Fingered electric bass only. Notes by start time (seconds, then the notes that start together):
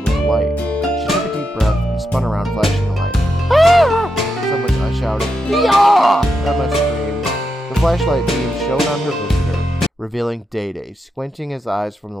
0.07 D2
1.61 A#1
2.12 A1
2.63 G1
3.15 F1
4.69 C2
6.23 D2
7.77 A#1
9.30 F1